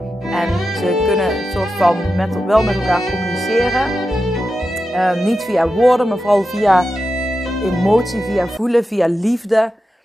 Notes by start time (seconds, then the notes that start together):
Already playing: B1 G3
0.23 G3 B3 E4
0.49 G2 G4
0.74 G3 B3 D4 A4
1.00 D2
1.26 G3 B3 D4 G4
1.53 G2
1.77 G3 B3 D4
2.04 F#2
2.29 G3 B3 D4
2.56 B1 F#4
2.69 G4
2.80 F#3 B3 D#4 G4
2.95 F#4
3.07 F#2 G4
3.33 F#3 B3 D#4
3.59 G1
3.85 G3 B3 D4
4.09 B1 A4
4.35 F#3 B3 D#4 B4
4.49 D#5
4.60 E2 G3 B3 E5
4.64 E4
4.86 D#5
4.93 E5
5.02 D#5
5.40 B4
5.65 E2 A4
5.79 G4
5.91 A4
6.19 B4
6.45 C5
6.57 E5
6.66 C2 G3 C4 E4 F#5
6.96 E5
7.45 G3 C4 E4 C5
7.68 B1 F#3 B3
7.72 D#4 B4
7.86 A4
7.98 B4
8.49 D#5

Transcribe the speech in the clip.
En ze kunnen een soort van wel met elkaar communiceren. Ehm, niet via woorden, maar vooral via emotie, via voelen, via liefde.